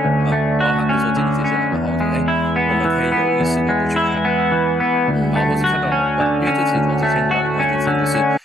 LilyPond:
\new Staff \with { instrumentName = "Clean electric guitar" } { \time 3/4 \key d \lydian \tempo 4 = 107 <d, d cis' fis'>8 a8 fis'8 cis'8 d8 cis'8 | e,8 gis8 e'8 b8 e8 b8 | e,8 gis8 e'8 b8 e8 b8 | d,8 a8 fis'8 cis'8 d8 cis'8 |
d,8 a8 fis'8 cis'8 d8 cis'8 | }